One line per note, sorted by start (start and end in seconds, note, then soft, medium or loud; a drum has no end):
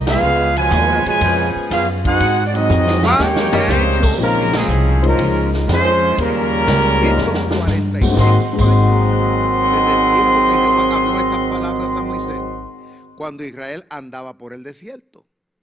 0.00 0.20 C2 medium
0.07 0.53 G#3 medium
0.07 0.53 B3 medium
0.07 0.54 C#4 medium
0.07 0.53 F4 medium
0.07 0.54 G#4 medium
0.07 0.54 B4 medium
0.07 0.54 F5 loud
0.07 snare loud
0.07 ride medium
0.21 0.70 C#2 medium
0.56 1.05 B2 loud
0.56 1.05 F3 loud
0.56 1.04 G#3 loud
0.56 1.06 F4 loud
0.56 1.06 B4 loud
0.56 1.06 C#5 loud
0.56 1.06 G#5 loud
0.56 ride medium
0.71 1.03 D#2 loud
0.71 hi-hat pedal medium
0.71 ride medium
1.06 1.52 B2 medium
1.06 1.52 F3 medium
1.06 1.52 G#3 medium
1.06 1.53 F4 medium
1.06 1.53 B4 medium
1.06 1.53 C#5 medium
1.06 1.53 G#5 loud
1.06 muted upright bass stroke soft
1.06 ride medium
1.21 1.53 F2 loud
1.21 1.99 F3 loud
1.21 1.98 B3 medium
1.21 1.99 C#4 medium
1.21 1.98 G#4 loud
1.21 ride medium
1.56 muted upright bass stroke soft
1.70 2.19 F#2 medium
1.70 1.86 G#3 medium
1.70 1.86 B3 medium
1.70 1.87 C#4 medium
1.70 1.86 F4 medium
1.70 1.87 G#4 medium
1.70 1.87 B4 medium
1.70 1.87 F5 medium
1.70 snare soft
1.70 hi-hat pedal medium
1.70 ride medium
2.04 2.42 C4 medium
2.04 2.42 D#4 medium
2.04 2.43 D#4 medium
2.04 2.42 F#4 medium
2.04 2.43 G#4 medium
2.04 2.43 C5 medium
2.04 2.43 F#5 loud
2.04 kick medium
2.04 ride medium
2.20 2.68 G#2 loud
2.20 ride medium
2.46 2.55 D5 medium
2.53 3.03 F#3 medium
2.53 3.03 C4 medium
2.53 3.04 C4 medium
2.53 3.03 D#4 medium
2.53 3.03 F#4 medium
2.53 3.05 G#4 medium
2.53 3.04 D#5 loud
2.53 ride medium
2.70 3.18 F2 loud
2.70 hi-hat pedal medium
2.70 high tom medium
2.87 snare medium
3.02 3.15 C#4 medium
3.02 3.14 F4 medium
3.02 3.15 F#4 medium
3.02 3.15 A#4 medium
3.02 3.15 F5 medium
3.02 snare medium
3.18 3.51 D#2 medium
3.18 4.03 A#3 medium
3.18 4.03 C#4 medium
3.18 3.71 D#4 medium
3.18 4.03 G4 medium
3.18 4.04 A#4 medium
3.18 4.04 C#5 medium
3.18 3.21 F5 medium
3.18 4.04 G5 loud
3.18 snare medium
3.36 snare medium
3.53 3.64 G3 loud
3.53 3.64 C#4 medium
3.53 3.65 D#4 medium
3.53 3.64 A#4 loud
3.53 muted upright bass stroke soft
3.53 floor tom loud
3.68 4.17 C#2 medium
3.68 4.15 C#3 loud
3.68 4.15 G3 loud
3.68 4.17 A#3 medium
3.68 4.15 C4 medium
3.68 4.17 G4 medium
3.68 4.17 C5 loud
3.68 snare medium
3.68 hi-hat pedal medium
3.72 4.17 D#4 medium
4.03 kick medium
4.03 crash medium
4.18 4.67 A#1 medium
4.18 4.53 C#3 medium
4.18 4.49 F3 medium
4.18 4.53 F3 medium
4.18 4.50 G#3 medium
4.18 4.54 A#3 medium
4.18 4.50 C4 medium
4.18 4.50 C#4 medium
4.18 4.50 D#4 medium
4.22 4.55 G#3 medium
4.22 4.55 C#4 medium
4.22 4.55 F4 medium
4.22 4.55 A#4 loud
4.53 5.02 C#3 medium
4.53 5.02 F3 medium
4.53 5.03 G#3 medium
4.53 5.05 C4 medium
4.53 5.05 C#4 medium
4.53 5.05 G#4 medium
4.53 snare medium
4.53 ride medium
4.68 5.17 C2 loud
4.68 hi-hat pedal medium
5.02 5.50 C#3 medium
5.02 5.65 F3 medium
5.02 5.50 F3 medium
5.02 5.65 G#3 medium
5.02 5.50 A#3 medium
5.02 5.65 C#4 medium
5.02 5.65 D#4 medium
5.02 5.65 C5 medium
5.02 ride medium
5.07 5.52 G#3 medium
5.07 5.52 C#4 medium
5.07 5.52 F4 medium
5.07 5.52 A#4 medium
5.18 5.67 C#2 loud
5.18 ride medium
5.53 snare medium
5.68 6.16 F2 medium
5.68 6.14 F3 loud
5.68 6.14 G#3 loud
5.68 6.14 C#4 loud
5.68 snare medium
5.68 hi-hat pedal medium
5.68 ride medium
5.72 6.17 G#3 loud
5.72 6.17 C#4 loud
5.72 6.17 F4 loud
5.72 6.17 C5 loud
6.17 6.66 D#2 medium
6.17 7.63 C#3 medium
6.17 7.63 G3 loud
6.17 7.63 A#3 loud
6.17 7.65 C#4 medium
6.17 7.65 A#4 loud
6.17 ride medium
6.22 7.65 G3 loud
6.22 7.65 F4 medium
6.67 7.16 C#2 loud
6.67 snare medium
6.67 hi-hat pedal medium
6.67 ride medium
7.02 7.16 F3 medium
7.02 7.16 G3 medium
7.02 7.16 A#3 medium
7.02 7.16 C#4 medium
7.02 7.16 D#4 medium
7.17 7.66 F2 medium
7.17 snare medium
7.34 snare medium
7.51 snare loud
7.67 8.15 G2 medium
7.67 snare medium
7.67 hi-hat pedal medium
8.02 8.16 F#3 medium
8.02 8.13 G#3 medium
8.02 8.16 A#3 medium
8.02 8.16 C4 medium
8.02 8.16 F#4 medium
8.02 kick medium
8.02 crash medium
8.12 8.35 G#2 medium
8.12 8.36 G#3 medium
8.17 8.36 G#1 loud
8.17 8.36 G#2 medium
8.17 8.36 D#3 medium
8.17 8.36 F#3 medium
8.17 8.38 A#3 medium
8.17 8.36 C4 medium
8.17 8.39 C4 medium
8.17 8.38 G#4 medium
8.17 8.38 D#5 medium
8.17 8.38 F#5 medium
8.17 8.38 C6 medium
8.17 kick medium
8.17 snare medium
8.23 8.41 F#4 medium
8.53 12.62 G#2 medium
8.53 12.65 G#3 medium
8.59 12.64 G#1 medium
8.59 12.65 G#2 loud
8.59 12.65 D#3 loud
8.59 12.65 F#3 loud
8.59 12.68 A#3 medium
8.59 12.65 C4 loud
8.59 12.71 C4 medium
8.59 12.67 G#4 medium
8.59 12.67 D#5 medium
8.59 12.67 F#5 medium
8.59 12.67 C6 loud
8.59 kick medium
8.59 crash medium
8.65 12.74 F#4 medium
8.65 12.72 A#4 soft
8.75 12.80 D#5 soft
8.83 12.88 F#5 soft
8.92 12.97 A#5 soft
9.01 13.06 D#6 soft
9.13 13.18 F#6 soft
9.24 13.29 A#6 soft